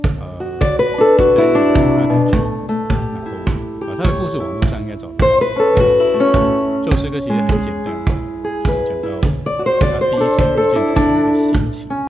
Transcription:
0.04 0.57 D3 medium
0.04 kick medium
0.40 1.00 F#4 soft
0.61 1.14 D3 medium
0.61 0.79 D5 loud
0.61 kick medium
0.79 1.37 B4 medium
0.98 1.54 D4 soft
0.98 1.19 A4 medium
1.18 1.71 D3 medium
1.18 1.95 F#4 medium
1.18 kick medium
1.38 2.14 E4 medium
1.55 2.32 D4 medium
1.75 2.09 C3 medium
1.75 kick medium
2.10 2.32 B2 medium
2.33 2.86 A2 medium
2.33 2.68 A3 soft
2.33 kick medium
2.69 4.60 A3 soft
2.90 3.43 A2 medium
2.90 3.80 G4 soft
2.90 kick medium
3.26 4.40 E4 soft
3.46 4.00 A2 medium
3.46 kick medium
3.81 4.59 G4 soft
4.04 4.58 A2 medium
4.04 4.60 C#5 soft
4.04 kick medium
4.40 5.56 E4 soft
4.62 5.15 A2 medium
4.62 kick medium
5.19 5.73 A2 medium
5.19 5.40 C5 loud
5.19 kick medium
5.41 6.00 B4 medium
5.56 6.17 C#4 soft
5.56 5.80 A4 medium
5.77 6.30 A2 medium
5.77 6.55 F#4 medium
5.77 kick medium
6.00 6.75 E4 medium
6.14 6.34 A3 soft
6.20 7.86 C#4 medium
6.34 6.88 A2 medium
6.34 6.90 A3 soft
6.34 kick medium
6.91 7.46 E2 medium
6.91 kick medium
7.30 9.22 G#3 soft
7.49 8.04 E2 medium
7.49 8.43 G#4 soft
7.49 kick medium
7.87 9.01 E4 soft
8.07 8.62 E2 medium
8.07 kick medium
8.44 9.21 G#4 soft
8.65 9.20 E2 medium
8.65 9.22 B4 soft
8.65 kick medium
9.03 9.22 E4 soft
9.23 9.77 D3 medium
9.23 kick medium
9.46 9.64 D5 medium
9.59 10.20 F#4 soft
9.66 9.82 C5 medium
9.81 10.34 D3 medium
9.81 10.01 D5 medium
9.81 kick medium
10.01 10.38 C5 medium
10.17 10.74 D4 soft
10.17 10.56 A4 medium
10.38 10.92 D3 medium
10.38 10.75 C5 medium
10.38 kick medium
10.57 11.35 A4 medium
10.75 10.95 D4 soft
10.75 11.53 E4 medium
10.96 11.51 D3 medium
10.96 11.54 D4 medium
10.96 kick medium
11.54 12.07 A2 medium
11.54 kick medium
11.90 12.07 C#4 soft

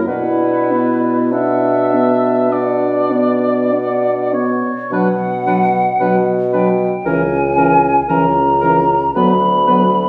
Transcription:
0.06 4.57 B2 soft
0.06 0.73 D4 soft
0.06 1.34 E4 medium
0.06 1.18 B4 soft
0.06 0.72 F#5 soft
0.70 1.35 B3 soft
0.70 1.35 D5 soft
1.32 4.34 D4 soft
1.32 1.96 D4 soft
1.32 2.54 E5 soft
1.32 1.94 F#5 soft
1.92 2.51 B3 soft
1.92 2.49 D5 soft
2.50 3.14 D4 soft
2.50 4.33 D5 soft
2.50 3.13 F#5 soft
3.11 3.74 B3 soft
3.11 3.74 D5 soft
3.72 4.35 D4 soft
3.72 4.35 F#5 soft
4.34 4.75 B3 soft
4.34 4.91 C#5 soft
4.34 4.92 D5 soft
4.91 5.87 B2 soft
4.91 5.08 F#3 soft
4.91 5.07 D4 soft
4.91 5.09 B4 soft
4.91 6.27 F#5 medium
5.46 5.63 F#3 soft
5.46 5.62 D4 soft
5.46 5.63 B4 soft
6.00 6.94 B2 soft
6.00 6.17 F#3 soft
6.00 6.17 D4 soft
6.00 6.16 B4 soft
6.53 6.70 F#3 soft
6.53 6.70 D4 soft
6.53 6.69 B4 soft
6.53 7.08 G5 medium
7.05 7.97 C#2 soft
7.05 7.23 E3 soft
7.05 7.22 C#4 soft
7.05 7.22 A#4 soft
7.05 8.11 G#5 medium
7.57 7.74 E3 soft
7.57 7.73 C#4 soft
7.57 7.73 A#4 soft
8.09 9.03 C#2 soft
8.09 8.26 E3 soft
8.09 8.26 C#4 soft
8.09 8.25 A#4 soft
8.09 9.14 A#5 medium
8.61 8.80 E3 soft
8.61 8.79 C#4 soft
8.61 8.77 A#4 soft
9.15 10.07 D2 soft
9.15 9.32 F#3 soft
9.15 9.32 B3 soft
9.15 9.31 B4 soft
9.15 10.08 B5 medium
9.66 9.85 F#3 soft
9.66 9.82 B3 soft
9.66 9.83 B4 soft

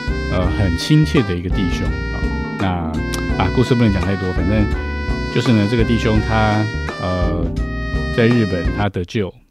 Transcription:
0.00 0.11 D3 medium
0.00 0.12 B4 medium
0.07 0.38 C2 medium
0.07 1.23 D#3 medium
0.07 1.23 A#3 medium
0.07 1.24 C4 medium
0.07 1.24 D4 medium
0.07 1.25 G4 medium
0.07 0.39 C5 medium
0.07 muted clean electric guitar stroke soft
0.07 kick medium
0.07 closed hi-hat medium
0.30 0.42 D4 medium
0.40 0.48 A4 medium
0.40 kick medium
0.40 closed hi-hat medium
0.45 0.73 C2 medium
0.45 0.61 D#4 medium
0.45 1.16 A#4 medium
0.80 0.97 D4 medium
0.80 closed hi-hat medium
1.03 1.14 D2 medium
1.15 1.33 G4 medium
1.15 muted clean electric guitar stroke soft
1.15 cross-stick medium
1.15 closed hi-hat medium
1.50 1.80 G1 medium
1.50 2.08 D#3 medium
1.50 2.08 A#3 medium
1.50 2.08 C4 medium
1.50 1.68 C4 medium
1.50 2.09 D4 medium
1.50 2.09 G4 medium
1.50 1.91 A4 medium
1.50 kick medium
1.50 closed hi-hat medium
1.72 1.84 A#3 medium
1.72 kick medium
1.72 cross-stick soft
1.85 2.16 A#1 medium
1.85 muted clean electric guitar stroke soft
1.85 kick medium
1.85 closed hi-hat medium
1.89 2.69 A#4 medium
2.21 2.40 C2 medium
2.21 2.79 D#3 medium
2.21 2.40 A3 medium
2.21 2.79 A#3 medium
2.21 2.80 C4 medium
2.21 2.80 D4 medium
2.21 2.31 G#4 medium
2.21 kick medium
2.21 closed hi-hat medium
2.31 2.84 A5 medium
2.45 2.56 A3 medium
2.59 cross-stick medium
2.59 closed hi-hat medium
2.80 2.92 A#3 medium
2.93 3.24 A#1 medium
2.93 3.22 D#3 medium
2.93 3.22 A#3 medium
2.93 3.22 C4 medium
2.93 3.23 D4 medium
2.93 3.23 F4 medium
2.93 3.33 C5 medium
2.93 muted clean electric guitar stroke soft
2.93 closed hi-hat medium
3.15 3.27 C4 medium
3.29 3.59 B1 medium
3.29 4.12 D3 medium
3.29 4.12 A3 medium
3.29 4.13 B3 medium
3.29 4.13 C#4 medium
3.29 3.47 F#4 medium
3.29 4.14 F#4 medium
3.29 4.04 B4 loud
3.29 kick medium
3.29 closed hi-hat medium
3.65 3.83 E4 medium
3.65 closed hi-hat medium
3.89 4.00 C#2 medium
4.01 4.40 F#4 medium
4.01 muted clean electric guitar stroke soft
4.01 cross-stick loud
4.01 closed hi-hat medium
4.22 cross-stick soft
4.22 closed hi-hat soft
4.36 4.73 C#2 medium
4.36 4.94 A3 medium
4.36 4.94 B3 medium
4.36 4.95 C#4 medium
4.36 4.93 D4 medium
4.36 4.54 D4 medium
4.36 4.45 E4 medium
4.36 4.73 A4 medium
4.36 kick medium
4.36 closed hi-hat medium
4.46 4.98 F#4 medium
4.57 4.70 B3 medium
4.57 kick medium
4.57 cross-stick soft
4.71 5.02 D2 medium
4.71 muted clean electric guitar stroke soft
4.71 kick medium
4.71 closed hi-hat medium
4.75 5.83 B4 medium
5.07 5.26 B1 medium
5.07 5.79 D3 medium
5.07 5.79 A3 soft
5.07 5.26 A3 medium
5.07 5.80 B3 medium
5.07 5.80 C#4 soft
5.07 5.80 F#4 medium
5.07 kick medium
5.07 closed hi-hat medium
5.30 5.42 A3 medium
5.45 cross-stick medium
5.45 closed hi-hat medium
5.63 5.77 B3 medium
5.63 closed hi-hat soft
5.79 6.09 C2 medium
5.79 6.94 D#3 medium
5.79 6.95 A#3 medium
5.79 6.95 C4 medium
5.79 6.96 D4 medium
5.79 6.96 G4 medium
5.79 6.19 C5 medium
5.79 muted clean electric guitar stroke soft
5.79 kick medium
5.79 closed hi-hat medium
6.02 6.13 D4 medium
6.15 6.45 C2 medium
6.15 6.33 F#4 medium
6.15 6.90 A#4 medium
6.15 kick medium
6.15 closed hi-hat medium
6.51 6.69 E4 medium
6.51 cross-stick soft
6.51 closed hi-hat medium
6.74 6.85 D2 medium
6.87 7.33 D5 medium
6.87 muted clean electric guitar stroke soft
6.87 cross-stick medium
6.87 closed hi-hat medium
7.09 cross-stick soft
7.09 closed hi-hat soft
7.21 7.51 G1 medium
7.21 7.79 D#3 medium
7.21 7.79 A#3 medium
7.21 7.79 C4 medium
7.21 7.80 D4 medium
7.21 7.40 D#4 medium
7.21 7.80 G4 medium
7.21 kick medium
7.21 closed hi-hat soft
7.43 7.57 D4 medium
7.43 kick medium
7.56 7.88 A#1 medium
7.56 8.69 D#5 medium
7.56 kick medium
7.56 closed hi-hat medium
7.61 muted clean electric guitar stroke soft
7.92 8.11 C2 medium
7.92 8.51 D3 soft
7.92 8.50 D#3 medium
7.92 8.50 A#3 soft
7.92 8.12 A#3 medium
7.92 8.51 C4 soft
7.92 8.52 G4 medium
7.92 kick medium
7.92 closed hi-hat medium
8.17 8.28 A3 medium
8.30 cross-stick medium
8.30 closed hi-hat medium
8.49 8.64 C4 medium
8.49 closed hi-hat soft
8.64 8.84 A#1 medium
8.64 8.84 D#3 medium
8.64 8.84 A#3 medium
8.64 8.84 C4 medium
8.64 8.84 D4 medium
8.64 8.84 F4 medium
8.64 8.84 C5 medium
8.64 muted clean electric guitar stroke soft
8.64 kick medium
8.64 closed hi-hat medium

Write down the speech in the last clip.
呃很亲切的一个弟兄啊。那啊，故事不能讲太多，反正就是呢，这个弟兄他呃在日本他得救，